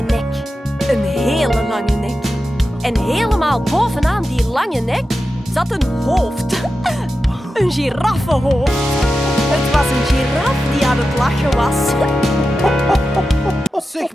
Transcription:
Already playing: grand piano D#4 F4 D#5 F5
0.09 fingered electric bass C#2, grand piano C#4 C#5, kick, closed hi-hat
0.46 closed hi-hat
0.65 fingered electric bass C#2, closed hi-hat
0.79 fingered electric bass C#2, grand piano C#4 C#5, snare, closed hi-hat
1.16 fingered electric bass C#2, grand piano G#3 A#3 F4, closed hi-hat
1.37 closed hi-hat
1.50 grand piano F4 F5, kick, closed hi-hat
1.73 closed hi-hat
1.88 fingered electric bass C#2, kick, closed hi-hat
2.09 closed hi-hat
2.24 fingered electric bass C#2, snare, closed hi-hat
2.44 closed hi-hat
2.59 fingered electric bass A#1, kick, closed hi-hat
2.80 closed hi-hat
2.95 fingered electric bass B1, grand piano A#3 C#4 D#4, kick, closed hi-hat
3.16 closed hi-hat
3.31 kick, closed hi-hat
3.50 fingered electric bass B1, closed hi-hat
3.67 fingered electric bass B1, snare, closed hi-hat
3.87 closed hi-hat
4.02 fingered electric bass B1, kick, closed hi-hat
4.23 snare, closed hi-hat
4.39 kick, closed hi-hat
4.74 fingered electric bass B1, closed hi-hat
4.95 closed hi-hat
5.10 fingered electric bass B1, snare, closed hi-hat
5.46 fingered electric bass A#1, closed hi-hat
5.66 closed hi-hat
5.81 fingered electric bass B1, grand piano A#3 C#4 D#4, kick, closed hi-hat, swell
6.02 closed hi-hat
6.17 kick, closed hi-hat
6.38 fingered electric bass B1, closed hi-hat
6.52 fingered electric bass B1, snare, closed hi-hat
6.89 fingered electric bass B1, closed hi-hat
7.09 closed hi-hat
7.24 kick, high tom
7.44 high tom
7.60 fingered electric bass B1, mid tom
7.96 fingered electric bass B1
8.16 mid tom
8.31 fingered electric bass B1, floor tom
8.51 floor tom
8.66 fingered electric bass C#2, grand piano G#2 C#4 F4 G#4, string section F3 G#3 C#4, kick, crash, downlifter
9.02 fingered electric bass C#2, grand piano C#4 F4 A#4, kick, ride
9.23 ride
9.38 fingered electric bass C#2, snare, ride
9.58 ride
9.73 fingered electric bass C#2, grand piano C#4 F4 B4, kick, ride
9.94 snare, ride
10.10 fingered electric bass C#2, kick, ride
10.46 fingered electric bass C#2, ride
10.66 ride
10.81 fingered electric bass C#2, snare, ride
11.02 ride
11.17 fingered electric bass C#2, ride
11.37 ride
11.52 fingered electric bass C#2, grand piano G#2 C#4 F4 G#4, string section D#4, kick, ride
11.87 fingered electric bass C#2, grand piano C#4 F4 A#4, ride
12.08 ride
12.23 fingered electric bass C#2, snare, ride
12.43 ride
12.58 fingered electric bass C#2, grand piano C#4 F4 A#4, ride
12.66 grand piano B4
12.79 ride
12.95 fingered electric bass C#2, kick, ride
13.15 ride
13.30 fingered electric bass C#2, kick, ride
13.50 ride

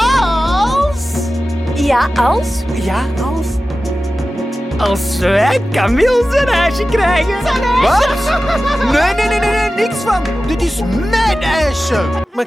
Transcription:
Already playing: analog synth bass G#1, string section C#3 G#3 A#3 D#4, nylon-string guitar A#3 C#4
0.00 nylon-string guitar F4 G#4 C5
0.14 low conga, cabasa
0.33 cabasa
0.45 nylon-string guitar A#3 D#4 F4 F#4 C#5, kick, cabasa
0.66 low conga, cabasa
0.80 analog synth bass D#2, string section C#3 F#3 D#4, kick, cabasa
1.00 cabasa
1.13 nylon-string guitar A#3 D#4 F4 F#4 C#5, low conga, cabasa
1.34 cabasa
1.49 cabasa
1.65 nylon-string guitar A#3 D#4 F4 F#4 C#5, low conga, cabasa
1.82 kick, cabasa
2.01 analog synth bass C#2, cabasa
2.13 nylon-string guitar A#3 D#4 F4 F#4 C#5, finger snap, low conga, cabasa
2.35 cabasa
2.49 kick, cabasa
2.65 nylon-string guitar A#3 D#4 F4 F#4 C#5, low conga, cabasa
2.84 cabasa
3.03 cabasa
3.15 nylon-string guitar A#3 D#4 F4 F#4 C#5, low conga, cabasa
3.36 cabasa
3.51 string section C#4, kick, cabasa
3.70 low conga, cabasa
3.82 nylon-string guitar A#3 D#4 F4 F#4 C#5, cabasa
4.04 cabasa
4.19 low conga, cabasa
4.35 nylon-string guitar A#3 D#4 F4 F#4 C#5, cabasa
4.53 cabasa
4.71 analog synth bass C#2, low conga, cabasa
4.84 nylon-string guitar A#3 D#4 F4 F#4 C#5, finger snap, cabasa
5.06 cabasa
5.20 analog synth bass G#2, kick, low conga, cabasa
5.37 nylon-string guitar A#3 D#4 F4 F#4 C#5, cabasa
5.54 cabasa
5.72 low conga, cabasa
5.86 analog synth bass D#1, nylon-string guitar A#3 C#4 F4 G#4 C5, kick, cabasa
6.06 cabasa
6.21 analog synth bass A#1, string section G#3 F5, flugelhorn C#5, kick, cabasa
6.40 low conga, cabasa
6.53 nylon-string guitar A#3 C#4 F4 G#4 C#5, cabasa
6.74 cabasa
6.89 flugelhorn A#4, low conga, cabasa
7.05 nylon-string guitar A#3 C#4 F4 G#4 C5, cabasa
7.22 kick, cabasa
7.41 analog synth bass G#1, low conga, cabasa
7.53 nylon-string guitar A#3 C#4 F4 G#4 C5, finger snap, cabasa
7.57 flugelhorn A#4
7.75 cabasa
7.85 flugelhorn D#5
7.90 flugelhorn C#5, kick, low conga, cabasa
8.06 nylon-string guitar A#3 C#4 F4 G#4 C#5, cabasa
8.23 cabasa
8.42 low conga, cabasa
8.54 nylon-string guitar A#3 C#4 F4 G#4 C#5, cabasa
8.76 cabasa
8.91 flugelhorn F5, kick, low conga, cabasa
9.10 cabasa
9.23 nylon-string guitar A#3 C#4 F4 G#4 C5, cabasa
9.43 low conga, cabasa
9.59 cabasa
9.75 nylon-string guitar A#3 C#4 F4 G#4 C5, cabasa
9.92 flugelhorn C#5, low conga, cabasa
10.11 analog synth bass G#1, cabasa
10.24 nylon-string guitar A#3 C#4 F4 G#4 C#5, finger snap, cabasa
10.44 low conga, cabasa
10.59 kick, cabasa
10.76 nylon-string guitar A#3 C#4 F4 G#4 C5, cabasa
10.93 low conga, cabasa
11.12 cabasa
11.25 nylon-string guitar A#3 D#4 F4 F#4 C#5, kick, cabasa
11.29 flugelhorn D#5
11.45 low conga, cabasa
11.56 flugelhorn D#5, kick
11.60 analog synth bass D#2, string section F#3 A#3 D#4, flugelhorn C#5, cabasa
11.79 cabasa
11.92 nylon-string guitar A#3 D#4 F4 F#4 C#5, low conga, cabasa
12.13 cabasa

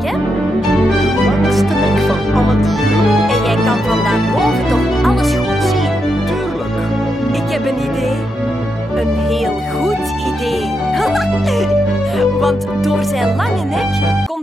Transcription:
0.09 double bass section F#1, cello section F#2, viola section F#3 D4
0.23 viola section A3 F#4
0.36 viola section F#3 D4
0.50 viola section A3 F#4
0.63 double bass section F#1, cello section F#2, viola section F#3 D4, violin section A4 A5
0.76 viola section A3 F#4
0.90 viola section F#3 D4, violin section G4 G5
1.04 viola section A3 F#4
1.16 double bass section G1, cello section G2, viola section G3 B3, violin section B4 B5
1.30 viola section E3 G3
1.43 viola section G3 B3, violin section G4 G5
1.57 viola section E3 G3
1.69 double bass section G1, cello section G2, viola section G3 B3, violin section A4 A5
1.83 viola section E3 G3
1.96 viola section G3 B3, violin section G4 G5
2.10 viola section E3 G3
2.23 double bass section G#1, cello section G#2, viola section D3 D4
2.36 viola section E3 E4
2.50 viola section D3 D4
2.63 viola section E3 E4
2.76 double bass section G#1, cello section G#2, viola section D3 D4, violin section A4 A5
2.90 viola section E3 E4
3.03 viola section D3 D4, violin section G#4 G#5
3.16 viola section E3 E4
3.29 double bass section A1, cello section A2, viola section A3 E4, violin section C#5 C#6
3.43 viola section G3 C#4
3.57 viola section A3 E4, violin section A4 A5
3.70 viola section G3 C#4
3.84 double bass section A1, cello section A2, viola section A3 E4, violin section B4 B5
3.98 viola section G3 C#4
4.11 viola section A3 E4, violin section A4 A5
4.25 viola section G3 C#4
4.37 double bass section B1, cello section B2, viola section D3 D4, violin section F#4 F#5
4.52 viola section F#3 B3
4.64 viola section D3 D4, violin section E4 E5
4.78 viola section F#3 B3
4.91 double bass section B1, cello section B2, viola section D3 D4, violin section F#4 F#5
5.05 viola section F#3 B3
5.17 viola section D3 D4, violin section D4 D5
5.31 viola section F#3 B3
5.45 double bass section G1, cello section G2, viola section D3 D4, violin section G4 G5
5.59 viola section E3 E4
5.64 violin section F#4 F#5
5.73 viola section D3 D4
5.83 violin section E4 E5
5.87 viola section E3 E4
6.01 double bass section G1, cello section G2, viola section D3 D4, violin section D4 D5
6.15 viola section E3 E4
6.29 viola section D3 D4, violin section B3 B4
6.45 viola section E3 E4
6.58 double bass section A1, cello section A2, viola section A3 C#4, violin section C#4 C#5
6.74 viola section E3 E4
6.89 viola section A3 C#4
7.03 viola section E3 E4
7.17 double bass section A1, cello section B2, viola section A3 C#4
7.33 viola section E3 E4
7.47 cello section A2, viola section A3 C#4
7.62 viola section E3 E4
7.75 double bass section A1, cello section C#3, viola section A3 C#4
7.90 viola section E3 E4
8.04 cello section A2, viola section A3 C#4, violin section A4
8.19 viola section E3 E4
8.32 double bass section A1, cello section B2, viola section A3 C#4, violin section C#5
8.47 viola section E3 E4
8.61 cello section A2, viola section A3 C#4
8.75 viola section E3 E4
8.88 double bass section D2, cello section D2, viola section F#3 D4, violin section A4 D5
9.16 viola section F#3 D4, violin section A4
9.43 double bass section D2, cello section D2, viola section F#3 D4, violin section A4 F#5
9.71 viola section F#3 D4, violin section A4
9.97 double bass section D2, cello section D2, viola section F#3 D4, violin section A4 A5
10.24 viola section F#3 D4, violin section A4
10.38 violin section G5
10.51 double bass section D2, cello section D2, viola section F#3 D4, violin section A4
10.77 viola section F#3 D4, violin section A4 F#5
11.05 double bass section G1, cello section G2, viola section G3 D4, violin section B4 E5
11.32 viola section G3 D4, violin section B4
11.46 violin section D5
11.59 double bass section G1, cello section G2, viola section G3 D4, violin section B4
11.86 viola section G3 D4, violin section B4 C#5
12.13 double bass section G1, cello section G2, viola section G3 D4, violin section B4
12.40 viola section G3 D4, violin section B4
12.66 double bass section G1, cello section G2, viola section G3 D4, violin section B4 D5
12.93 viola section G3 D4, violin section B4
13.19 double bass section G1, cello section G2, viola section E3 C#4, violin section A4 E5
13.46 viola section E3 C#4, violin section A4 F#5
13.74 double bass section G1, cello section G2, viola section E3 C#4, violin section A4 G5
14.01 viola section E3 C#4, violin section A4

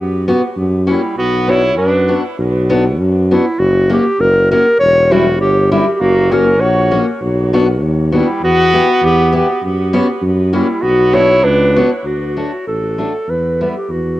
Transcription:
Already playing: tuba F#2
0.28 steel-string acoustic guitar B3 C#4 F#4
0.56 tuba F#2
0.87 steel-string acoustic guitar A#3 C#4 F#4, clarinet E4
0.92 trumpet G3
1.17 tuba B1, trumpet B3, clarinet F#4
1.47 steel-string acoustic guitar B3 D4 F#4, trumpet E4, clarinet C#5
1.77 tuba F#2, trumpet D4, clarinet B4
2.08 steel-string acoustic guitar B3 D4 F#4
2.38 tuba B1
2.70 steel-string acoustic guitar B3 D4 F#4
2.98 tuba F#2
3.31 steel-string acoustic guitar B3 D4 F#4, clarinet E4
3.58 tuba F#1, clarinet F#4
3.90 steel-string acoustic guitar A#3 C#4 F#4, clarinet G4
4.18 tuba F#1, clarinet A#4
4.51 steel-string acoustic guitar A#3 C#4 F#4, clarinet A#4
4.79 tuba E1, clarinet C#5
5.11 steel-string acoustic guitar G3 C#4 E4, clarinet F#4
5.40 tuba G1, clarinet G4
5.72 steel-string acoustic guitar G3 C#4 E4, clarinet G4
5.94 clarinet G4
6.00 tuba F#1, trumpet A#3, clarinet F#4
6.31 steel-string acoustic guitar A#3 C#4 F#4, trumpet C#4, clarinet A#4
6.60 tuba A#1, trumpet F#4, clarinet C#5
6.91 steel-string acoustic guitar A#3 C#4 F#4
7.21 tuba B1
7.53 steel-string acoustic guitar B3 D4 F#4
7.82 tuba D#2
8.12 trumpet G3, steel-string acoustic guitar B3 D4 F#4, clarinet E4
8.41 tuba E2, trumpet B3, clarinet F#4
8.74 steel-string acoustic guitar B3 E4 G4
9.02 tuba E2, trumpet B3, clarinet G4
9.32 steel-string acoustic guitar B3 E4 G4, trumpet B3
9.37 clarinet G4
9.62 tuba F#2
9.93 steel-string acoustic guitar B3 C#4 F#4
10.22 tuba F#2
10.53 trumpet G3, steel-string acoustic guitar A#3 C#4 F#4, clarinet E4
10.82 tuba B1, trumpet B3, clarinet F#4
11.13 steel-string acoustic guitar B3 D4 F#4, trumpet E4, clarinet C#5
11.43 tuba C#2, trumpet D4, clarinet B4
11.76 steel-string acoustic guitar B3 D4 F#4
12.04 tuba D2, clarinet F#4
12.37 steel-string acoustic guitar A3 D4 F#4
12.67 tuba A1, clarinet A4
12.98 steel-string acoustic guitar A3 D4 F#4
13.27 tuba E2, clarinet B4
13.61 steel-string acoustic guitar G3 B3 E4, clarinet B4
13.77 clarinet G4
13.89 tuba E2, clarinet F#4

